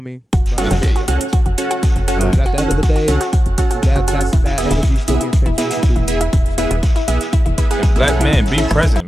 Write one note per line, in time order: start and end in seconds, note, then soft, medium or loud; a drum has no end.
0.33 0.67 F#1 medium
0.33 0.38 F#4 medium
0.33 kick loud
0.33 closed hi-hat soft
0.33 closed hi-hat medium
0.46 snare soft
0.46 closed hi-hat soft
0.58 0.74 C#4 medium
0.58 0.65 F#4 loud
0.58 0.74 F#4 medium
0.58 0.74 A4 medium
0.58 0.74 F#5 medium
0.58 snare medium
0.58 closed hi-hat medium
0.58 open hi-hat medium
0.71 0.81 F#1 loud
0.71 0.75 F#4 medium
0.71 snare medium
0.71 closed hi-hat medium
0.82 kick loud
0.82 snare loud
0.82 closed hi-hat soft
0.82 closed hi-hat medium
0.96 1.03 F#4 medium
0.96 snare soft
0.96 closed hi-hat soft
1.08 1.18 C#2 medium
1.08 1.18 C#4 medium
1.08 1.13 F#4 medium
1.08 1.18 F#4 medium
1.08 1.18 A4 medium
1.08 1.18 F#5 loud
1.08 closed hi-hat medium
1.21 closed hi-hat soft
1.32 1.40 F#4 loud
1.32 kick loud
1.32 closed hi-hat medium
1.32 closed hi-hat soft
1.46 1.56 F#1 medium
1.46 1.50 F#4 medium
1.46 closed hi-hat soft
1.58 2.05 C#4 medium
1.58 2.05 F#4 medium
1.58 2.05 A4 medium
1.58 2.05 F#5 loud
1.58 closed hi-hat medium
1.71 1.78 F#4 loud
1.71 closed hi-hat soft
1.83 1.88 F#4 medium
1.83 kick loud
1.83 snare loud
1.83 closed hi-hat medium
1.96 2.29 F#1 loud
1.96 closed hi-hat soft
2.08 2.18 C#4 loud
2.08 2.15 F#4 medium
2.08 2.18 F#4 medium
2.08 2.18 A4 medium
2.08 2.18 F#5 loud
2.08 closed hi-hat medium
2.21 2.25 F#4 medium
2.21 closed hi-hat medium
2.33 2.67 F#1 medium
2.33 kick loud
2.33 closed hi-hat medium
2.33 closed hi-hat soft
2.46 2.52 F#4 medium
2.46 closed hi-hat soft
2.58 2.74 C#4 medium
2.58 2.63 F#4 medium
2.58 2.74 F#4 medium
2.58 2.74 A4 medium
2.58 2.74 F#5 medium
2.58 closed hi-hat medium
2.71 2.81 F#1 medium
2.71 closed hi-hat medium
2.83 2.90 F#4 medium
2.83 kick loud
2.83 snare loud
2.83 closed hi-hat medium
2.95 3.00 F#4 medium
2.95 snare soft
2.95 closed hi-hat soft
3.08 3.18 C#2 medium
3.08 3.18 C#4 medium
3.08 3.18 F#4 medium
3.08 3.18 A4 medium
3.08 3.18 F#5 loud
3.08 closed hi-hat medium
3.21 3.27 F#4 medium
3.21 snare soft
3.21 closed hi-hat soft
3.33 3.38 F#4 medium
3.33 kick loud
3.33 closed hi-hat soft
3.33 closed hi-hat medium
3.46 3.56 F#1 medium
3.46 closed hi-hat soft
3.58 4.05 C#4 medium
3.58 3.65 F#4 loud
3.58 4.05 F#4 medium
3.58 4.05 A4 medium
3.58 4.05 F#5 medium
3.58 kick medium
3.58 closed hi-hat medium
3.71 3.75 F#4 medium
3.71 closed hi-hat soft
3.82 kick loud
3.82 snare loud
3.82 closed hi-hat medium
3.82 closed hi-hat soft
3.96 4.29 F#1 loud
3.96 4.02 F#4 loud
3.96 closed hi-hat soft
4.08 4.18 C#4 medium
4.08 4.13 F#4 medium
4.08 4.18 F#4 medium
4.08 4.18 A4 medium
4.08 4.18 F#5 loud
4.08 closed hi-hat medium
4.21 closed hi-hat medium
4.33 4.67 E1 medium
4.33 4.40 E4 medium
4.33 kick loud
4.33 closed hi-hat medium
4.33 closed hi-hat soft
4.45 4.50 E4 medium
4.45 snare soft
4.45 closed hi-hat soft
4.58 4.74 B3 medium
4.58 4.74 E4 medium
4.58 4.74 G#4 medium
4.58 4.74 E5 medium
4.58 snare soft
4.58 closed hi-hat medium
4.58 open hi-hat medium
4.71 4.81 E1 loud
4.71 4.77 E4 loud
4.71 snare medium
4.71 closed hi-hat soft
4.83 4.88 E4 medium
4.83 kick loud
4.83 snare loud
4.83 closed hi-hat soft
4.83 closed hi-hat medium
4.96 snare soft
4.96 closed hi-hat soft
5.08 5.18 B1 medium
5.08 5.18 B3 medium
5.08 5.15 E4 medium
5.08 5.18 E4 medium
5.08 5.18 G#4 medium
5.08 5.18 E5 loud
5.08 closed hi-hat medium
5.21 5.25 E4 medium
5.21 closed hi-hat soft
5.33 kick loud
5.33 closed hi-hat medium
5.33 closed hi-hat soft
5.46 5.56 E1 medium
5.46 5.53 E4 loud
5.46 closed hi-hat soft
5.58 6.05 B3 medium
5.58 5.63 E4 medium
5.58 6.05 E4 medium
5.58 6.05 G#4 medium
5.58 6.05 E5 loud
5.58 snare loud
5.58 closed hi-hat medium
5.70 snare loud
5.70 closed hi-hat soft
5.70 closed hi-hat medium
5.83 5.90 E4 loud
5.83 kick loud
5.83 snare loud
5.83 closed hi-hat medium
5.83 closed hi-hat soft
5.96 6.29 E1 loud
5.96 6.00 E4 medium
5.96 closed hi-hat soft
6.07 6.18 B3 medium
6.07 6.18 E4 medium
6.07 6.18 G#4 medium
6.07 6.18 E5 loud
6.07 closed hi-hat medium
6.21 6.28 E4 medium
6.21 closed hi-hat soft
6.33 6.67 E1 medium
6.33 6.38 E4 medium
6.33 kick loud
6.33 closed hi-hat medium
6.33 closed hi-hat soft
6.46 closed hi-hat soft
6.58 6.74 B3 medium
6.58 6.74 E4 medium
6.58 6.65 E4 loud
6.58 6.74 G#4 medium
6.58 6.74 E5 medium
6.58 closed hi-hat medium
6.71 6.81 E1 loud
6.71 6.75 E4 medium
6.71 closed hi-hat soft
6.83 kick loud
6.83 snare loud
6.83 closed hi-hat medium
6.83 closed hi-hat soft
6.96 7.03 E4 loud
6.96 snare soft
6.96 closed hi-hat soft
7.08 7.18 B1 medium
7.08 7.18 B3 medium
7.08 7.13 E4 medium
7.08 7.18 E4 medium
7.08 7.18 G#4 medium
7.08 7.18 E5 loud
7.08 closed hi-hat medium
7.21 snare soft
7.21 closed hi-hat soft
7.33 7.40 E4 loud
7.33 kick loud
7.33 closed hi-hat medium
7.33 closed hi-hat soft
7.46 7.56 E1 medium
7.46 7.50 E4 medium
7.46 closed hi-hat soft
7.58 7.68 B3 medium
7.58 7.68 E4 medium
7.58 7.68 G#4 medium
7.58 7.61 B4 medium
7.58 7.68 E5 loud
7.58 kick medium
7.58 closed hi-hat medium
7.70 7.87 B3 medium
7.70 7.87 E4 medium
7.70 7.75 G#4 medium
7.70 7.87 G#4 medium
7.70 7.87 F#5 loud
7.70 closed hi-hat soft
7.83 7.86 G#4 medium
7.83 kick loud
7.83 snare loud
7.83 closed hi-hat soft
7.83 closed hi-hat medium
7.96 8.29 B1 medium
7.96 8.06 B3 medium
7.96 8.06 E4 medium
7.96 8.06 G#4 medium
7.96 8.06 E5 medium
7.96 closed hi-hat soft
8.07 8.55 C#4 medium
8.07 8.55 E4 medium
8.07 8.15 G#4 medium
8.07 8.55 A4 medium
8.07 8.55 F#5 medium
8.07 closed hi-hat medium
8.21 8.23 E4 medium
8.21 closed hi-hat soft
8.33 8.67 A1 medium
8.33 8.38 E4 medium
8.33 kick loud
8.33 closed hi-hat soft
8.33 closed hi-hat medium
8.46 snare soft
8.46 closed hi-hat soft
8.58 8.74 C#4 medium
8.58 8.74 E4 medium
8.58 8.65 E4 loud
8.58 8.74 A4 medium
8.58 8.74 E5 medium
8.58 snare medium
8.58 closed hi-hat medium
8.58 open hi-hat medium
8.71 8.81 A1 loud
8.71 8.75 E4 medium
8.71 cross-stick medium
8.71 snare medium
8.71 closed hi-hat soft
8.82 kick loud
8.82 snare loud
8.82 closed hi-hat medium
8.82 closed hi-hat soft
8.96 9.00 E4 loud
8.96 snare soft
8.96 closed hi-hat soft